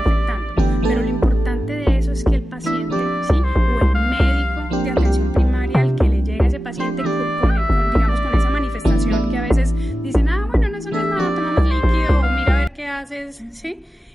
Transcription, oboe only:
0.00 0.58 D5 loud
2.66 2.77 E5 medium
2.92 3.45 D5 loud
3.44 3.94 C5 loud
3.95 4.68 F5 loud
6.80 6.88 C5 medium
6.98 7.07 E5 medium
7.06 7.52 D5 loud
7.50 7.59 G5 medium
7.57 8.10 E5 loud
8.09 8.86 D5 loud
10.93 11.21 E5 medium
11.19 11.72 D5 loud
11.71 12.22 C5 loud
12.23 12.67 F5 loud

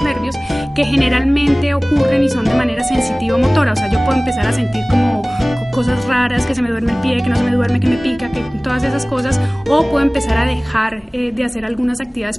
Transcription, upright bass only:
0.01 0.48 E2 medium
0.50 0.97 D2 medium
0.99 1.46 C#2 medium
1.48 1.95 F2 medium
1.96 2.44 F#2 medium
2.45 2.75 E2 medium
2.77 muted upright bass stroke soft
2.95 3.42 F2 medium
3.43 3.91 G2 medium
3.92 4.40 E2 medium
4.41 4.88 A2 loud
4.89 5.37 G2 medium
5.39 5.87 B2 loud
5.87 6.35 G2 medium
6.37 6.85 E2 loud
6.86 7.34 F#2 medium
7.35 7.83 G2 loud
7.84 8.32 E2 medium
8.33 8.81 D2 medium
8.82 9.30 A2 medium
9.31 9.79 G2 medium
9.80 10.28 C2 medium
10.30 10.77 D2 medium

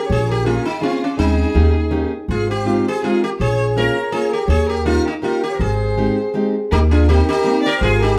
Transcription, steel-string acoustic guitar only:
0.45 0.65 A#3 medium
0.45 0.65 C#4 medium
0.45 0.65 F4 soft
0.45 0.65 G#4 medium
0.81 1.01 A#3 medium
0.81 1.01 C#4 soft
0.81 1.02 F4 soft
0.81 1.02 G#4 medium
1.17 1.48 G#3 soft
1.17 1.48 C4 soft
1.17 1.48 D#4 soft
1.17 1.48 G#4 medium
1.54 1.75 A#3 medium
1.54 1.75 C#4 soft
1.54 1.75 D#4 soft
1.54 1.75 G4 medium
1.91 2.12 A#3 medium
1.91 2.12 C#4 medium
1.91 2.12 D#4 soft
1.91 2.12 G4 medium
2.65 2.85 G#3 soft
2.65 2.86 C4 soft
2.65 2.86 D#4 soft
2.65 2.86 F4 medium
3.03 3.23 G#3 soft
3.03 3.23 C4 soft
3.03 3.23 D#4 soft
3.03 3.24 F4 medium
3.76 3.96 A#3 soft
3.76 3.96 C#4 soft
3.76 3.96 F4 soft
3.76 3.96 G#4 medium
4.12 4.32 A#3 soft
4.12 4.32 C#4 soft
4.12 4.32 F4 soft
4.12 4.33 G#4 medium
4.85 5.06 A#3 soft
4.85 5.06 C#4 soft
4.85 5.06 D#4 soft
4.85 5.06 G4 medium
5.22 5.42 A#3 soft
5.22 5.43 C#4 soft
5.22 5.43 D#4 soft
5.22 5.43 G4 medium
5.97 6.17 G#3 soft
5.97 6.18 C4 soft
5.97 6.18 D#4 soft
5.97 6.18 G4 medium
6.34 6.54 G#3 medium
6.34 6.55 C4 soft
6.34 6.55 D#4 soft
6.34 6.55 G4 medium
7.09 7.28 A#3 medium
7.09 7.29 C4 medium
7.09 7.29 D#4 soft
7.09 7.29 G4 medium
7.44 7.65 A#3 medium
7.44 7.65 C4 medium
7.44 7.65 D#4 soft
7.44 7.65 G4 medium

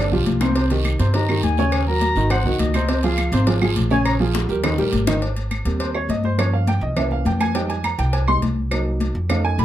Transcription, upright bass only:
0.11 0.25 B1 medium
0.27 0.94 C2 loud
0.99 1.40 G2 loud
1.43 2.11 D#2 loud
2.16 2.43 G#1 loud
2.44 2.58 C2 medium
2.59 3.27 C#2 loud
3.32 3.73 G#1 loud
3.76 4.43 A#1 loud
4.49 4.76 D#2 loud
4.78 4.92 A#1 medium
4.93 5.60 G#1 medium
5.65 6.06 D#2 loud
6.09 6.76 G2 medium
6.81 7.22 C2 loud
7.25 7.93 F2 loud
7.98 8.39 C2 loud
8.42 9.09 C2 medium
9.15 9.55 F2 loud
9.58 9.64 A#1 loud

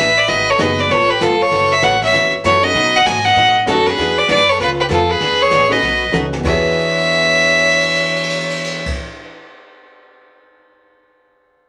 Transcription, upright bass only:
0.00 0.27 A1 medium
0.28 0.58 G#1 medium
0.59 0.89 F#1 medium
0.90 1.20 A1 medium
1.21 1.51 G1 medium
1.51 1.81 F#1 medium
1.82 2.12 A1 medium
2.13 2.43 E2 medium
2.44 2.74 F#2 medium
2.75 3.05 B2 medium
3.06 3.36 G#2 medium
3.36 3.66 A2 medium
3.67 3.97 F#2 medium
3.98 4.28 E2 medium
4.29 4.59 F#2 loud
4.59 4.89 C#2 medium
4.90 5.20 F2 medium
5.21 5.51 E2 medium
5.51 5.82 A1 medium
5.82 6.13 B1 medium
6.13 6.43 C#2 medium
6.44 8.86 E2 medium

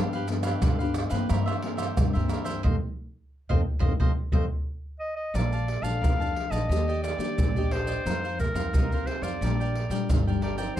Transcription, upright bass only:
0.00 0.52 G2 loud
0.62 1.05 G2 medium
1.12 1.27 G2 medium
1.30 1.88 G2 medium
1.98 2.12 G2 medium
2.16 2.65 G2 medium
2.66 2.78 F2 medium
3.50 3.63 F2 medium
3.82 3.95 F2 medium
4.00 4.12 F2 medium
4.32 4.46 F2 medium
5.34 5.78 A#1 medium
5.82 5.98 A#1 medium
6.01 6.31 F2 medium
6.51 6.67 A#1 medium
6.69 7.13 D#2 medium
7.19 7.34 D#3 medium
7.38 7.96 A#1 medium
8.06 8.49 F2 medium
8.54 8.70 F2 medium
8.73 9.02 C2 medium
9.22 9.38 F2 medium
9.41 9.85 A#1 medium
9.90 10.06 A#2 medium
10.10 10.67 G1 medium

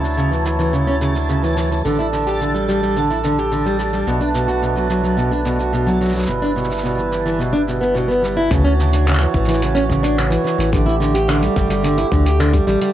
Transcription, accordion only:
0.00 1.82 F#3 medium
0.00 1.82 E4 medium
0.00 1.82 C#5 medium
1.84 4.04 G3 medium
1.84 6.25 D4 medium
1.84 4.04 A4 medium
4.08 6.27 A3 medium
4.08 8.47 B4 medium
6.28 8.48 G3 medium
6.28 8.48 E4 medium
8.51 10.71 E3 medium
8.51 10.71 F#4 medium
8.51 10.71 C#5 medium
10.73 12.93 D3 medium
10.73 12.93 A3 medium
10.73 12.93 G4 medium

